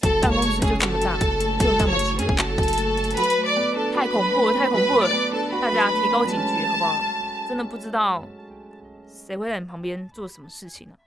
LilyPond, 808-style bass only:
\new Staff \with { instrumentName = "808-style bass" } { \clef bass \time 4/4 \key fis \minor \tempo 4 = 153 fis,,8 fis,,4 fis,,4. fis,,4 | fis,,8 fis,,4 fis,16 fis,,8. fis,,4. | r1 | r1 |
r1 | r1 | }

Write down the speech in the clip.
办公室就这么大，就那么几个人，太恐怖了，太恐怖了！大家提高警觉，好不好？真的不知道谁会在你旁边做什么事情呢？